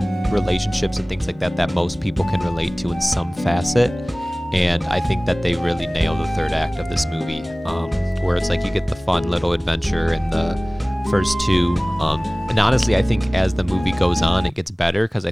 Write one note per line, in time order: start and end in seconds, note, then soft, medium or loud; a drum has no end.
0.00 0.20 G2 medium
0.00 0.22 G2 soft
0.00 0.68 F#3 soft
0.00 0.68 C4 soft
0.00 0.69 D4 medium
0.00 0.97 F#5 medium
0.00 kick soft
0.00 closed hi-hat soft
0.24 1.16 G#1 medium
0.24 1.18 G#2 soft
0.24 kick soft
0.24 cross-stick soft
0.24 closed hi-hat soft
0.48 closed hi-hat soft
0.72 1.40 F#3 soft
0.72 1.40 C4 soft
0.72 1.41 D4 soft
0.72 closed hi-hat soft
0.96 kick soft
0.96 cross-stick medium
0.96 closed hi-hat soft
1.20 2.12 D#2 medium
1.20 2.14 D#3 soft
1.20 kick soft
1.20 closed hi-hat soft
1.44 2.12 F#3 soft
1.44 2.13 C4 medium
1.44 2.13 D4 medium
1.44 closed hi-hat soft
1.68 cross-stick soft
1.68 closed hi-hat soft
1.92 kick soft
1.92 closed hi-hat soft
2.16 3.08 G1 medium
2.16 3.10 G2 soft
2.16 2.47 F#3 soft
2.16 2.48 B3 soft
2.16 2.48 D4 soft
2.16 2.62 A5 medium
2.16 kick medium
2.16 closed hi-hat soft
2.40 cross-stick soft
2.40 closed hi-hat soft
2.64 3.12 F#3 soft
2.64 3.12 B3 soft
2.64 3.12 D4 medium
2.64 closed hi-hat soft
2.88 3.34 G5 medium
2.88 kick soft
2.88 closed hi-hat soft
3.12 4.04 D2 medium
3.12 4.06 D3 soft
3.12 kick medium
3.12 cross-stick medium
3.12 closed hi-hat soft
3.36 3.80 F#3 medium
3.36 3.80 B3 medium
3.36 3.81 D4 medium
3.36 closed hi-hat soft
3.61 3.89 F#5 medium
3.61 closed hi-hat soft
3.84 4.52 C#4 medium
3.84 4.53 G4 medium
3.84 4.53 C5 medium
3.84 4.10 D5 medium
3.84 kick soft
3.84 closed hi-hat soft
4.08 5.00 D#2 medium
4.08 5.02 D#3 soft
4.08 4.55 A#5 medium
4.08 kick soft
4.08 cross-stick soft
4.08 closed hi-hat soft
4.32 closed hi-hat soft
4.56 5.24 C#4 soft
4.56 5.24 C5 medium
4.56 closed hi-hat soft
4.80 5.26 G#5 medium
4.80 kick soft
4.80 cross-stick medium
4.80 closed hi-hat soft
5.04 5.96 A#1 medium
5.04 5.98 A#2 medium
5.04 kick medium
5.04 closed hi-hat soft
5.28 5.96 C#4 medium
5.28 5.96 G4 medium
5.28 5.97 C5 medium
5.28 closed hi-hat soft
5.53 cross-stick soft
5.53 closed hi-hat soft
5.57 5.81 G5 medium
5.76 6.05 D#5 medium
5.76 kick soft
5.76 closed hi-hat soft
6.00 6.92 G#1 medium
6.00 6.94 G#3 soft
6.00 6.44 C4 soft
6.00 6.45 G4 soft
6.00 6.45 A#4 medium
6.00 6.77 G5 medium
6.00 kick soft
6.00 closed hi-hat soft
6.24 cross-stick medium
6.24 closed hi-hat soft
6.48 7.17 C4 medium
6.48 7.17 G4 medium
6.48 7.17 A#4 medium
6.48 closed hi-hat soft
6.72 7.47 F5 medium
6.72 kick soft
6.72 closed hi-hat soft
6.96 7.88 D#2 medium
6.96 7.90 D#3 medium
6.96 kick medium
6.96 cross-stick medium
6.96 closed hi-hat soft
7.20 7.64 C4 medium
7.20 7.64 G4 medium
7.20 7.65 A#4 medium
7.20 closed hi-hat soft
7.44 7.71 D#5 medium
7.44 closed hi-hat soft
7.68 8.36 A#3 soft
7.68 8.36 E4 soft
7.68 8.36 G#4 medium
7.68 9.37 E5 medium
7.68 kick soft
7.68 closed hi-hat soft
7.92 8.84 F#1 medium
7.92 8.86 F#3 soft
7.92 kick soft
7.92 cross-stick soft
7.92 closed hi-hat soft
8.15 closed hi-hat soft
8.40 8.88 A#3 soft
8.40 8.88 E4 soft
8.40 8.88 G#4 soft
8.40 closed hi-hat soft
8.64 kick soft
8.64 cross-stick medium
8.64 closed hi-hat soft
8.88 9.80 C#2 medium
8.88 9.82 C#3 soft
8.88 kick medium
8.88 closed hi-hat soft
9.12 9.81 A#3 medium
9.12 9.81 E4 medium
9.12 9.81 G#4 medium
9.12 closed hi-hat soft
9.35 cross-stick soft
9.35 closed hi-hat soft
9.60 kick soft
9.60 closed hi-hat soft
9.84 10.76 F1 medium
9.84 10.78 F3 soft
9.84 10.15 G#3 soft
9.84 10.15 D#4 soft
9.84 10.16 G4 soft
9.84 10.78 G5 medium
9.84 kick soft
9.84 closed hi-hat soft
10.08 cross-stick soft
10.08 closed hi-hat soft
10.32 11.01 G#3 soft
10.32 11.01 D#4 soft
10.32 11.01 G4 medium
10.32 closed hi-hat soft
10.56 kick soft
10.56 closed hi-hat soft
10.80 11.72 C2 medium
10.80 11.74 C3 medium
10.80 11.08 G#5 medium
10.80 kick medium
10.80 cross-stick medium
10.80 closed hi-hat soft
11.04 11.49 G#3 medium
11.04 11.49 D#4 medium
11.04 11.49 G4 medium
11.04 11.77 C6 medium
11.04 closed hi-hat soft
11.28 closed hi-hat soft
11.52 12.21 E3 medium
11.52 12.21 A3 soft
11.52 12.21 C#4 medium
11.52 kick soft
11.52 closed hi-hat soft
11.76 12.68 F#1 medium
11.76 12.70 F#2 soft
11.76 12.03 B5 medium
11.76 kick soft
11.76 cross-stick medium
11.76 closed hi-hat soft
12.00 12.97 A5 medium
12.00 closed hi-hat soft
12.24 12.70 E3 medium
12.24 12.70 A3 soft
12.24 12.71 C#4 medium
12.24 closed hi-hat soft
12.48 kick soft
12.48 cross-stick medium
12.48 closed hi-hat soft
12.72 13.64 B1 medium
12.72 13.66 B2 medium
12.72 12.93 D#3 medium
12.72 12.93 A3 soft
12.72 12.93 C#4 medium
12.72 kick medium
12.72 closed hi-hat soft
12.96 13.64 D#3 medium
12.96 13.65 A3 medium
12.96 13.65 C#4 medium
12.96 closed hi-hat soft
13.20 cross-stick soft
13.20 closed hi-hat soft
13.44 kick soft
13.44 closed hi-hat soft
13.68 14.49 C#2 medium
13.68 14.49 C#3 soft
13.68 13.99 F3 soft
13.68 13.99 A#3 soft
13.68 13.99 D#4 soft
13.68 14.49 G#5 medium
13.68 kick medium
13.68 closed hi-hat soft
13.92 cross-stick medium
13.92 closed hi-hat soft
14.15 14.49 F3 soft
14.15 14.49 A#3 soft
14.15 14.49 D#4 medium
14.15 closed hi-hat soft
14.40 kick soft
14.40 closed hi-hat soft